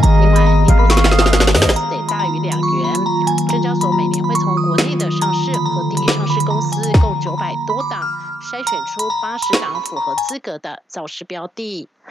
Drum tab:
HH |x--------x--------x-----x-x-x-------x-----o-----|x--------x-----------x-----------x--------x--x--|x--------x--------x-----x-----------x-----x-----|x--------x-----------x-----------x--------x--x--|
SD |------------------------o-o-o-o-o-o-o-o-o-o-o-o-|------------------------------------------------|------------------------------------o-----------|------------------------o-----------------------|
BD |------------------------------------------------|------------------------------------------------|------------------------------------------------|------------------------------------------------|

HH |------------------------------------------------|x--------x-----------x-----------x--------x--x--|
SD |o-----------------------------------------------|------------------------o-----------------------|
BD |o-----------------------------------------------|------------------------------------------------|